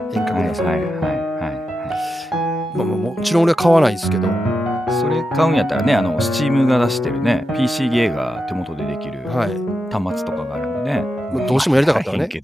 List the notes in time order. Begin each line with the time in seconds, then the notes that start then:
Already playing: B3
0.16 A3 F#5
0.38 G#3
0.59 F#3 C#5
0.81 E3
1.02 D#3 D#5
1.68 E5
1.90 F#5
2.32 E3 G#5
2.75 F#3
3.17 G#3
3.60 F#3 F#5
4.03 F#2
4.23 G#2 E5
4.45 A#2 D#5
4.66 F#5
4.87 B2 G#5
5.10 A#5
5.31 C#3 G#5
5.53 F#5
5.74 G#2 E5
5.98 D#5
6.18 A#2 C#5
6.83 B2
7.05 C#3
7.49 D#3 D#5
7.93 E5
8.36 F#5
8.79 G#3 E5
9.25 E3
9.46 F#3
9.67 G#3
10.10 A#3 D#5
10.32 C#5
10.54 B3 E5
10.75 D#5
10.96 G#3 C#5
11.18 E5
11.38 F#3 D#5